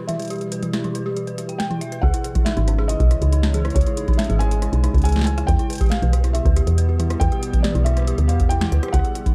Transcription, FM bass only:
2.03 C#2
2.57 G#1
3.00 B1
3.22 C#2
3.76 C#2
4.30 G#1
4.73 B1
4.94 C#2
5.48 E2
6.02 B1
6.46 D2
6.67 E2
7.21 E2
7.75 B1
8.18 D2
8.29 E2
8.72 D2
8.94 C#2

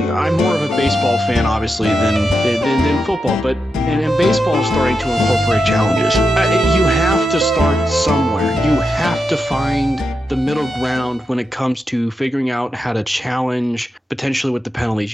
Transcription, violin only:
0.23 C5
0.41 D5
0.72 F5
1.85 E5
2.16 D5
2.64 A#4
4.04 C5
4.54 A4
5.03 F5
5.50 E5
7.92 C5
8.09 A4
8.40 F5
8.56 E5
9.04 D5
9.52 G5
10.29 F#5

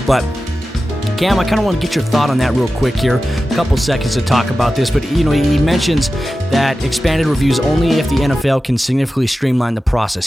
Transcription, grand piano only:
Already playing: F3 A#3 D#4 A#4
0.19 F3 A#3 D#4 A#4
0.89 F3 A#3 D#4 G#4
1.06 D#5
1.30 E3 A3 D4 G4 E5
1.72 E3 A3 D4 E4
2.39 E3 A3 D4 E4
2.70 D5
2.97 E5
3.10 E3 A3 D4 G4
3.94 E3 A3 D4 A4
4.32 C#5
4.36 D5
4.60 E3 A3 D4 F#4 E5
5.30 E3 A3 D4 G4
5.41 D5
5.70 G5
6.00 D5
6.12 F#3 B3 E4 G#4
6.26 E5
6.80 F#3 B3 E4 F#4
7.49 F#3 B3 E4 G#4
7.74 F#5
7.85 E5
7.92 D#5
8.08 A#5
8.20 B5
8.33 F#3 B3 E4 G#4 G#5

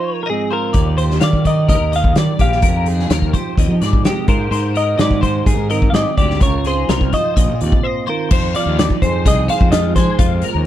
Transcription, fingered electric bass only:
0.75 D#2
1.23 D#3
1.69 D#2
1.80 D#2
2.16 D#3
2.39 A#1
2.63 F2
3.10 D#2
3.57 D#2
3.68 F3
3.81 G#2
4.28 G#2
4.51 G#2
4.99 G#2
5.46 G#2
5.57 G#2
5.92 G#2
6.18 D2
6.41 C#2
6.89 C2
7.36 A#1
7.49 A#2
7.62 D#2
8.31 F2
8.66 D#2
9.02 F2
9.26 C2
9.61 F2
9.96 F3
10.19 F2
10.55 D#2

